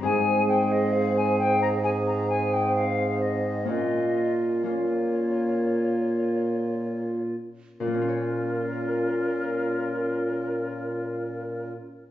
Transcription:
<<
  \new Staff \with { instrumentName = "Flute" } { \time 4/4 \key bes \minor \tempo 4 = 59 aes''8 g''16 ees''16 f''16 aes''16 g''16 bes''16 aes''16 bes''16 aes''16 g''16 f''8 ees''8 | ees''8. r16 des''2~ des''8 r8 | bes'1 | }
  \new Staff \with { instrumentName = "Recorder" } { \time 4/4 \key bes \minor aes'2 aes'2 | f'4 f'2~ f'8 r8 | f'1 | }
  \new Staff \with { instrumentName = "Harp" } { \time 4/4 \key bes \minor <c' ees' aes'>1 | <bes des' f'>4 <bes des' f'>2.~ | <bes des' f'>1 | }
  \new Staff \with { instrumentName = "Harp" } { \time 4/4 \key bes \minor aes,1 | bes,1 | <bes, bes des' f' des''>1 | }
  \new Staff \with { instrumentName = "Trombone" } { \time 4/4 \key bes \minor c'2 c'2 | bes4 bes2~ bes8 r8 | des'1 | }
  \new Staff \with { instrumentName = "Bassoon" } { \clef bass \time 4/4 \key bes \minor aes,1 | bes,2.~ bes,8 r8 | bes,1 | }
>>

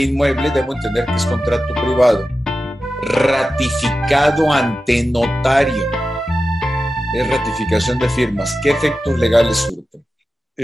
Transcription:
<<
  \new Staff \with { instrumentName = "Accordion" } { \time 4/4 \key a \minor \tempo 4 = 173 r8 d''8 f''8 g''8 f''4 e''8 d''8~ | d''2~ d''8 r4. | b'4 d''4 d''4 a''8 g''8~ | g''4. r2 r8 |
c''4 e''4 a''2~ | a''2. r4 | e''4 d''4 c''4 c''4 | }
  \new Staff \with { instrumentName = "Clean electric guitar" } { \time 4/4 \key a \minor r4 <d' f' a'>8 r4. <d' f' a'>8 r8 | r4 <d' f' a'>8 r4. <d' f' a'>8 r8 | r4 <d' g' b'>8 r4. <d' g' b'>8 r8 | r4 <d' g' b'>8 r4. <d' g' b'>8 r8 |
r4 <e' a' c''>8 r4. <e' a' c''>8 r8 | r4 <e' a' c''>8 r4. <e' a' c''>8 r8 | r4 <e' a' c''>8 r4. <e' a' c''>8 r8 | }
  \new Staff \with { instrumentName = "Fingered electric bass" } { \clef bass \time 4/4 \key a \minor d,2 a,,4 f,4 | d,2 a,,8 b,,8 a,,8 g,,8 | g,,2 d,4 b,,4 | g,,2 d,4 b,,4 |
a,,2 e,4 c,4 | a,,2 e,8 c,8 b,,8 a,,8 | a,,2 e,4 c,4 | }
>>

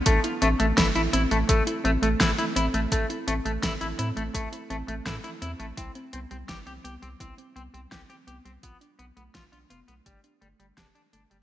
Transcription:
<<
  \new Staff \with { instrumentName = "Clean electric guitar" } { \time 4/4 \key a \minor \tempo 4 = 84 a16 r16 a16 a16 e'16 e'16 e'16 a16 a16 r16 a16 a16 e'16 e'16 e'16 a16 | a16 r16 a16 a16 e'16 e'16 e'16 a16 a16 r16 a16 a16 e'16 e'16 e'16 a16 | c'16 r16 c'16 c'16 g'16 g'16 g'16 c'16 c'16 r16 c'16 c'16 g'16 g'16 g'16 c'16 | b16 r16 b16 b16 f'16 f'16 f'16 b16 g16 r16 g16 g16 d'16 d'16 d'16 g16 | }
  \new Staff \with { instrumentName = "Synth arpeggio sound" } { \time 4/4 \key a \minor a'16 e'16 c'16 a16 a'16 e'16 c'16 a16 a'16 e'16 c'16 a16 a'16 e'16 c'16 a16 | a'16 e'16 c'16 a16 a'16 e'16 c'16 a16 a'16 e'16 c'16 a16 a'16 e'16 c'16 a16 | e'16 c'16 b16 g16 e'16 c'16 b16 g16 e'16 c'16 b16 g16 e'16 c'16 b16 g16 | f'16 d'16 b16 a16 f'16 d'16 b16 a16 g'16 d'16 a16 g16 g'16 d'16 a16 g16 | }
  \new Staff \with { instrumentName = "Analog synth bass" } { \clef bass \time 4/4 \key a \minor a,,16 r16 a,,16 a,,16 g,,16 a,,16 a,,16 a,,16 a,,16 r16 a,,16 a,,16 a,,16 r16 a,,16 a,,16 | a,,16 r16 a,,16 a,,16 a,,16 a,,16 a,16 a,,16 a,,16 r16 a,,16 a,,16 a,16 r16 e,16 a,,16 | c,16 r16 c,16 c,16 g,,16 c,16 c,16 c,16 c,16 r16 c,16 c,16 c,16 r16 c,16 c,16 | b,,16 r16 b,,16 b,,16 b,,16 b,,16 f,,16 b,,16 g,,16 r16 g,,16 g,,16 f,,16 r16 g,,16 g,,16 | }
  \new DrumStaff \with { instrumentName = "Drums" } \drummode { \time 4/4 <hh bd>16 hh16 hh16 hh16 <hh bd sn>16 hh16 hh16 hh16 <hh bd>16 hh16 hh16 hh16 <hh bd sn>16 hh16 hh16 hh16 | <hh bd>16 hh16 hh16 hh16 <hh bd sn>16 hh16 hh16 hh16 <hh bd>16 hh16 hh16 hh16 <hh bd sn>16 hh16 hh16 hh16 | <hh bd>16 hh16 hh16 hh16 <hh bd sn>16 hh16 hh16 hh16 <hh bd>16 hh16 hh16 hh16 <hh bd sn>16 hh16 hh16 hh16 | <hh bd>16 hh16 hh16 hh16 <hh bd sn>16 hh16 hh16 hh16 <hh bd>16 hh16 hh16 hh16 <hh bd sn>16 hh16 hh16 hh16 | }
>>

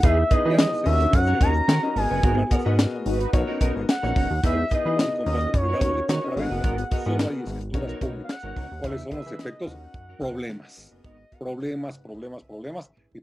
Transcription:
<<
  \new Staff \with { instrumentName = "Analog synth lead" } { \time 4/4 \key gis \minor \tempo 4 = 109 e''8 dis''4 e''8 fis''8 ais''4 gis''8~ | gis''8 r2 r8 fis''4 | e''8 dis''4 dis''8 cis''4. fis''8~ | fis''4. r4 r16. eis''32 fis''4 |
e''8 e''8 dis''16. eis''32 fis''4 fis''4 r8 | dis''8 fis''4. e''4. r8 | }
  \new Staff \with { instrumentName = "Analog polysynth" } { \time 4/4 \key gis \minor r1 | <dis' fis' ais'>16 r4 r16 <dis' fis' b'>8 r2 | r1 | r1 |
r1 | <dis' fis' b'>16 r4 r16 <dis' fis' b'>8 r2 | }
  \new Staff \with { instrumentName = "Clean electric guitar" } { \time 4/4 \key gis \minor <dis' gis' b'>16 r16 <dis' gis' b'>16 <dis' gis' b'>16 r4 r16 <cis' fis' ais'>16 <cis' fis' ais'>16 r16 <cis' fis' ais'>16 r8 <b fis' b'>16 | <b fis' ais'>16 r16 <b fis' ais'>16 <b fis' b'>16 r4 r16 <cis' dis' ais'>16 <cis' dis' ais'>16 r8 <cis' dis' ais'>16 <cis' dis' ais'>16 r16 | <dis' gis' b'>16 r16 <dis' gis' b'>16 <dis' gis' b'>16 r4 r16 <cis' fis' ais'>16 <cis' fis' ais'>16 r16 <cis' fis' ais'>16 r8 <b fis' b'>16 | <b fis' ais'>16 r16 <b fis' ais'>16 <b fis' b'>16 r4 r16 <cis' dis' ais'>16 <cis' dis' ais'>16 r8 <cis' dis' ais'>16 <cis' dis' ais'>16 r16 |
<dis' gis' b'>16 r16 <dis' gis' b'>16 <dis' gis' b'>16 r4 r16 <cis' fis' ais'>16 <cis' fis' ais'>16 r16 <cis' fis' ais'>16 r8 <b fis' b'>16 | <b fis' ais'>16 r16 <b fis' ais'>16 <b fis' b'>16 r4 r16 <e' gis' b'>16 <e' gis' b'>16 r8. <e' gis' b'>16 r16 | }
  \new Staff \with { instrumentName = "Grand piano" } { \time 4/4 \key gis \minor <b dis' e' gis' dis''>16 r16 <b dis' e' gis' dis''>16 <b dis' e' gis' dis''>8. <cis' dis' eis' fis' ais' dis''>8. r16 <cis' dis' fis' ais' dis''>8 r16 <cis' dis' fis' ais' dis''>16 <b fis' gis' ais' dis''>8~ | <b fis' gis' ais' dis''>16 r16 <b fis' gis' ais' fis''>16 <b fis' gis' ais' dis''>4 r16 <b dis' fis' ais' cis''>8 <b dis' fis' ais' dis''>8 r16 <b dis' fis' ais' cis''>8 r16 | <b dis' e' gis' dis''>16 r16 <b dis' e' gis' dis''>16 <b dis' e' g' gis' dis''>8. <cis' dis' fis' ais' dis''>8. r16 <cis' dis' fis' ais' cis''>8 r16 <cis' dis' fis' ais' dis''>16 <b fis' gis' ais' dis''>8~ | <b fis' gis' ais' dis''>16 r16 <b fis' gis' ais' dis''>16 <b fis' gis' ais' fis''>4 r16 <b dis' fis' ais' cis''>8 <b dis' fis' ais' cis''>8 r16 <b dis' fis' ais' cis''>8 r16 |
<b dis' e' gis' dis''>16 r16 <b dis' e' gis' b'>16 <b dis' e' gis' b'>8. <cis' dis' fis' ais' dis''>8. r16 <cis' dis' fis' ais' fis''>8 r16 <cis' dis' fis' ais' dis''>16 <b fis' gis' ais' dis''>8~ | <b fis' gis' ais' dis''>16 r16 <b fis' gis' ais' dis''>16 <b fis' gis' ais' dis''>4 r16 <cis' e' gis' b' e''>8 <cis' e' gis' b' e''>8 r16 <cis' e' gis' b' e''>8 r16 | }
  \new Staff \with { instrumentName = "Analog synth bass" } { \clef bass \time 4/4 \key gis \minor e,8 r16 e8 r16 dis,8 fis,8 dis,8 dis16 r16 gis,,16 fis,,16 | gis,,8 r16 gis,8 r16 gis,,8 b,,16 r16 b,,16 gis,,16 r16 ais,,16 fis,,16 dis,16 | e,8 r16 e8 r16 dis,8 fis,8 dis,8 dis16 r16 gis,,16 fis,,16 | gis,,8 r16 gis,8 r16 gis,,8 b,,8 b,,8 r16 gis,,16 cis,16 dis,16 |
e,8 r16 e8 r16 dis,8 fis,8 dis,8 dis16 r16 gis,,16 fis,,16 | gis,,8 r16 gis,8 r16 gis,,8 cis,8 cis,8 r16 gis,,16 ais,,16 b,,16 | }
  \new DrumStaff \with { instrumentName = "Drums" } \drummode { \time 4/4 <hh bd>8 <hh bd>8 <hh sn>8 hho16 hh16 <hh bd>8 <hh bd>8 <hh sn>8 hho8 | <hh bd>8 <hh bd>8 <hh sn>8 hho16 hh16 <hh bd>8 <hh bd>8 <hh sn>8 <hho bd>8 | <hh bd>8 <hh bd>8 <hh sn>8 hho16 hh16 <hh bd>8 <hh bd>8 <hh sn>8 hho8 | <hh bd>16 hh16 <hh bd>8 <hh sn>8 hho16 hh16 <hh bd>8 <hh bd>8 <hh sn>8 <hho bd>8 |
<hh bd>16 hh16 <hh bd>8 <hh sn>8 hho8 <hh bd>8 <hh bd>8 <hh sn>8 hho8 | <hh bd>8 <hh bd>8 <hh sn>8 hho16 hh16 <hh bd>8 <hh bd>8 tommh8 toml16 tomfh16 | }
>>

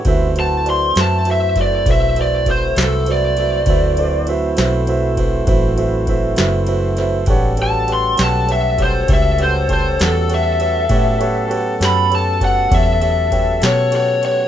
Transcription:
<<
  \new Staff \with { instrumentName = "Lead electric guitar" } { \time 12/8 \key d \major \tempo 4. = 66 r8 a''8 c'''8 a''8 e''8 d''8 e''8 d''8 c''8 a'8 d''4~ | d''4 r1 r4 | r8 a''8 c'''8 a''8 e''8 c''8 e''8 c''8 c''8 a'8 e''4~ | e''4 r8 b''8 a''8 fis''8 e''4. cis''8 cis''8 cis''8 | }
  \new Staff \with { instrumentName = "Grand piano" } { \time 12/8 \key d \major <fis' b' c'' e''>8 <fis' b' c'' fis''>8 <fis' b' c'' d''>8 <fis' b' c'' e''>8 <fis' b' c'' e''>8 <fis' b' c'' e''>8 <fis' b' c'' e''>8 <fis' b' c'' e''>8 <fis' b' c'' e''>8 <fis' b' c'' e''>8 <fis' b' c'' e''>8 <fis' b' c'' e''>8 | <fis' b' c'' e''>8 <fis' b' c'' d''>8 <fis' b' c'' e''>8 <fis' b' c'' e''>8 <fis' b' c'' e''>8 <fis' b' c'' e''>8 <fis' b' c'' e''>8 <fis' b' c'' e''>8 <fis' b' c'' e''>8 <fis' b' c'' e''>8 <fis' b' c'' e''>8 <fis' b' c'' e''>8 | <g' b' cis'' fis''>8 <g' b' cis'' fis''>8 <g' b' cis'' fis''>8 <g' b' cis'' fis''>8 <g' b' cis'' fis''>8 <g' b' cis'' fis''>8 <g' b' cis'' e''>8 <g' b' cis'' fis''>8 <g' b' cis'' a''>8 <g' b' cis'' fis''>8 <g' b' cis'' fis''>8 <g' b' cis'' fis''>8 | <g' b' cis'' fis''>8 <g' b' cis'' fis''>8 <g' b' cis'' fis''>8 <g' b' cis'' fis''>8 <g' b' cis'' a''>8 <g' b' cis'' fis''>8 <g' b' cis'' fis''>8 <g' b' cis'' e''>8 <g' b' cis'' g''>8 <g' b' cis'' fis''>8 <g' b' cis'' fis''>8 <g' b' cis'' fis''>8 | }
  \new Staff \with { instrumentName = "Horn section" } { \time 12/8 \key d \major <e' fis' a' c''>1.~ | <e' fis' a' c''>1. | <fis' a'>1.~ | <fis' a'>1. | }
  \new Staff \with { instrumentName = "Tonewheel organ" } { \time 12/8 \key d \major <g c' cis' e'>8 <fis a c' e'>1~ <fis a c' e'>4. | <fis a c' e'>1. | <g gis c' d'>8 <g a cis' fis'>1~ <g a cis' fis'>4. | <fis a b cis'>1. | }
  \new Staff \with { instrumentName = "Fingered electric bass" } { \clef bass \time 12/8 \key d \major d,4. fis,4. b,,4. c,4. | d,4. b,,4. a,,4. fis,,4. | a,,4. b,,4. cis,4. e,4. | a,4. fis,4. e,4. b,4. | }
  \new DrumStaff \with { instrumentName = "Drums" } \drummode { \time 12/8 <bd cymr>8 cymr8 cymr8 <cymr sn>8 cymr8 <bd cymr sn>8 <bd cymr>8 cymr8 <bd cymr>8 <cymr sn>8 cymr8 cymr8 | <bd cymr>8 cymr8 cymr8 <cymr sn>8 cymr8 <bd cymr>8 <bd cymr>8 cymr8 <bd cymr>8 <cymr sn>8 cymr8 <cymr sn>8 | <bd cymr>8 cymr8 cymr8 <cymr sn>8 cymr8 <bd cymr>8 <bd cymr>8 cymr8 <bd cymr>8 <cymr sn>8 cymr8 cymr8 | <bd cymr>8 cymr8 cymr8 <cymr sn>8 cymr8 <bd cymr>8 <bd cymr>8 cymr8 <bd cymr>8 <cymr sn>8 cymr8 cymr8 | }
>>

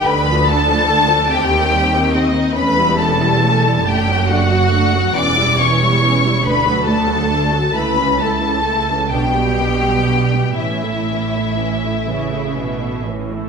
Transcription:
<<
  \new Staff \with { instrumentName = "Violin section" } { \time 6/8 \key c \dorian \tempo 4. = 46 b''8 a''4 g''4 ees''8 | \key a \mixolydian b''8 a''4 g''8 fis''4 | d'''8 cis'''4 b''8 a''4 | b''8 a''4 g''4. |
e''2~ e''8 r8 | }
  \new Staff \with { instrumentName = "Violin section" } { \time 6/8 \key c \dorian b'8 a'4 g'4 ees'8 | \key a \mixolydian b'8 a'4 g'8 fis'4 | d''8 cis''4 b'8 a'4 | b'8 a'4 g'4. |
e'2~ e'8 r8 | }
  \new Staff \with { instrumentName = "Viola section" } { \time 6/8 \key c \dorian << { d'4. c'4. | \key a \mixolydian cis'16 e'16 cis'16 e'16 cis'16 e'16 d'16 fis'16 d'16 fis'16 d'16 fis'16 | cis'16 e'16 cis'16 e'16 cis'16 e'16 d'16 fis'16 d'16 fis'16 d'16 fis'16 | e'16 cis'16 e'16 cis'16 e'16 cis'16 d'16 b16 d'16 b16 d'16 b16 |
cis'16 e'16 cis'16 e'16 cis'16 e'16 cis'16 e'16 cis'16 e'16 cis'16 e'16 | } \\ { d16 f16 d16 f16 d16 f16 c16 ees16 g16 ees16 c16 ees16 | a16 g16 a16 g16 a16 g16 a16 fis16 a16 fis16 a16 fis16 | e16 g16 e16 g16 e16 g16 a16 fis16 a16 fis16 a16 fis16 | a16 e16 a16 e16 a16 e16 b16 g16 b16 g16 b16 g16 |
e16 a16 e16 a16 e16 a16 e16 a16 e16 a16 e16 a16 | } >> }
  \new Staff \with { instrumentName = "Cello section" } { \clef bass \time 6/8 \key c \dorian d,4. ees,4. | \key a \mixolydian e,4. fis,4. | e,4. d,4. | cis,4. b,4. |
a,4. cis8 b,8 a,8 | }
  \new Staff \with { instrumentName = "Double bass section" } { \clef bass \time 6/8 \key c \dorian d,4. ees,4. | \key a \mixolydian e,,4. fis,,4. | e,,4. d,4. | cis,4. b,,4. |
a,,2. | }
>>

